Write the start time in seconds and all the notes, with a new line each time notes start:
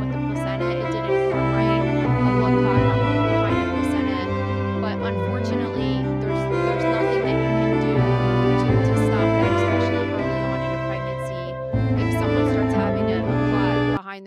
Already playing: C2 C4
0.10 C4 D4
0.35 E4
0.59 F4 C5
0.84 E4 E5
1.08 G4 C5
1.32 C2 E4 A4
1.56 A3
1.80 D4 F#4
2.04 B1 B3 B4
2.28 G3
2.52 D4 G4
2.75 A1 C4 E5
3.01 C4 D4
3.23 E4 A4
3.48 F2 F4 A4 C5
3.74 C4 D4
3.99 C4 D4 A4
4.24 G2 G3 G4
4.50 C4
4.75 E4 G4
5.00 G2 B4
5.14 F3
5.24 G3 B3 C5
5.39 A3
5.51 B3 D4 G4 D5
5.64 D4
5.76 C2 C4 G4
6.01 G3 D4
6.26 E4
6.50 F4 G4 B4 C5
6.75 E4 E5
6.99 G4
7.23 C2 E4 A4
7.48 A3
7.72 D4 F#4
7.95 B1 B3 G4 D5
8.20 G3 F4
8.44 D4 G4
8.68 A1 C4 A4 C5
8.93 A3 D4
9.17 C4 E4
9.42 G2 F4 B4 D5
9.68 B3 E4
9.93 D4 G4
10.18 C2 E4 C5 E5
10.44 C4
10.70 E4
10.96 C5
11.21 E5
11.47 C5
11.73 A1 C4 A4 C5
11.86 E2
11.98 C4 E4 E5
12.12 E4
12.23 D4 A4 D5
12.36 C5
12.48 C4 C5 E5
12.62 A5
12.73 G3 G4 E5
12.88 C5
13.00 A3 A4
13.14 E4
13.26 B1 D4 G#4 D5
13.40 B2
13.52 B3
13.64 D4
13.76 G#4
13.88 B4